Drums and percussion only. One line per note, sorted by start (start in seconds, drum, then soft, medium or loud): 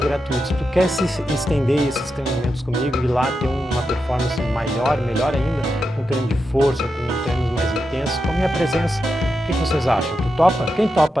0.02 cross-stick loud
0.32 closed hi-hat loud
0.50 kick loud
0.80 closed hi-hat medium
0.98 cross-stick loud
1.28 closed hi-hat medium
1.47 kick loud
1.77 closed hi-hat medium
1.96 cross-stick loud
2.26 closed hi-hat loud
2.44 kick loud
2.74 closed hi-hat medium
2.93 cross-stick loud
3.22 closed hi-hat medium
3.41 kick loud
3.71 closed hi-hat medium
3.89 cross-stick loud
4.19 closed hi-hat medium
4.38 kick loud
4.67 closed hi-hat medium
4.86 cross-stick loud
5.16 closed hi-hat medium
5.34 kick loud
5.63 closed hi-hat medium
5.82 cross-stick loud
6.12 closed hi-hat medium
6.31 kick loud
6.61 closed hi-hat medium
6.79 cross-stick loud
7.09 open hi-hat soft
7.27 kick loud
7.27 hi-hat pedal medium
7.57 closed hi-hat medium
7.76 cross-stick loud
8.06 closed hi-hat medium
8.24 kick loud
8.54 closed hi-hat medium
8.73 cross-stick loud
9.03 closed hi-hat medium
9.21 kick loud
9.52 closed hi-hat medium
9.71 cross-stick loud
10.01 closed hi-hat medium
10.19 kick loud
10.49 closed hi-hat medium
10.67 cross-stick loud
10.97 closed hi-hat medium